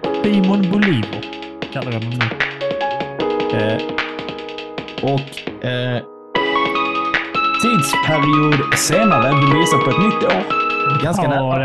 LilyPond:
<<
  \new Staff \with { instrumentName = "Synth pluck" } { \time 4/4 \key cis \dorian \tempo 4 = 152 r1 | r1 | r1 | r1 |
b''8 cis'''8 dis'''4 r8 e'''8 e'''4 | b''8 cis'''8 dis'''4 r8 e'''8 dis'''8 cis'''8 | b''8 cis'''8 dis'''4 r8 e'''8 e'''4 | }
  \new Staff \with { instrumentName = "Grand piano" } { \time 4/4 \key cis \dorian << { r1 | r2 r8 cis''8 gis''4 | r1 | r1 |
r1 | r2 r8 cis''8 gis''4 | r1 | } \\ { <e cis' gis'>1~ | <e cis' gis'>1 | <dis b gis'>1~ | <dis b gis'>1 |
<e cis' gis'>1~ | <e cis' gis'>1 | <dis b gis'>1 | } >> }
  \new Staff \with { instrumentName = "Ambient pad" } { \time 4/4 \key cis \dorian << { r1 | r1 | r1 | r1 |
<gis gis'>1~ | <gis gis'>1~ | <gis gis'>1 | } \\ { r1 | r1 | r1 | r1 |
<e cis'>1~ | <e cis'>1 | <dis b>1 | } >> }
  \new Staff \with { instrumentName = "808-style bass" } { \clef bass \time 4/4 \key cis \dorian cis,8 cis,8 cis,8. cis,8 e,16 cis,4. | cis,8 cis,8. e,8 cis4 cis,8 cis16 cis8 | gis,,8 b,,8 gis,,8. gis,,8. gis,,16 gis,,4~ gis,,16 | gis,,8 gis,,4~ gis,,16 gis,16 r2 |
cis,8. cis,16 cis,4. cis,4. | cis,8. cis,8. cis,8. e16 cis,8. b,,16 cis8 | gis,,8. gis,,16 gis,,4. gis,,4. | }
  \new DrumStaff \with { instrumentName = "Drums" } \drummode { \time 4/4 <hh bd>16 hh16 <hh bd>16 hh16 hh16 hh16 hh16 bd16 <hc hh>16 hh16 <hh bd>16 <hh bd>16 hh16 hh16 hh8 | <hh bd>16 hh16 <hh bd>16 hh16 hh16 hh16 <hc hh hho>16 bd16 <hc hh>16 hh16 hh16 <hh bd>16 hh16 hh16 <hh bd>8 | <hh bd>16 hh16 <hh bd>16 hh16 hh16 hh16 hh16 bd16 <hc hh>16 hh16 <hh bd>16 <hh bd>16 hh16 hh16 hh8 | <hh bd>16 hh16 <hh bd>16 hh16 hh16 hh16 <hh hho>16 bd16 r4 r4 |
<cymc hh bd>16 hh8 <hh bd>16 hh16 hh16 hh16 hh16 <hc hh>16 hh16 <hh bd>16 hh16 hh16 hh16 hh32 hh32 hh32 hh32 | <hh bd>16 hh8 <hh bd>16 hh16 hh16 <hc hh bd>16 hh16 <hc hh>16 hh16 <hh bd>16 hh16 hh16 hh16 hh32 hh32 hh32 hh32 | <hh bd>16 hh8 <hh bd>16 hh16 hh16 hh16 hh16 <hc hh>16 hh16 <hh bd>16 hh16 hh16 hh16 hh32 hh32 hh16 | }
>>